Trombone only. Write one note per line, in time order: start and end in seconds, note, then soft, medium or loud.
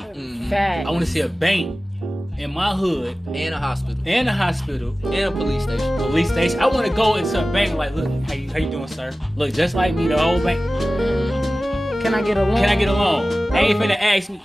5.03 5.36 G3 medium
5.35 5.66 G#3 medium
5.66 5.79 A#3 medium
5.77 5.99 C4 medium
5.98 6.28 G#3 medium
6.29 6.62 A#3 medium
6.60 6.93 C4 medium
6.92 7.24 G#3 medium
7.23 7.34 G3 medium
7.35 7.82 F3 medium
9.96 10.05 G#3 medium
10.03 10.38 A3 medium
10.37 10.69 A#3 medium
10.67 10.80 C4 medium
10.78 10.98 C#4 medium
10.98 11.31 A#3 medium
11.29 11.61 C4 medium
11.60 11.93 C#4 medium
11.91 12.23 A#3 medium
12.22 12.33 G#3 medium
12.34 12.53 G3 medium
12.54 12.86 G3 medium
12.84 13.17 G#3 medium
13.16 13.47 A#3 medium
13.48 13.59 C4 medium
13.60 13.97 G#3 medium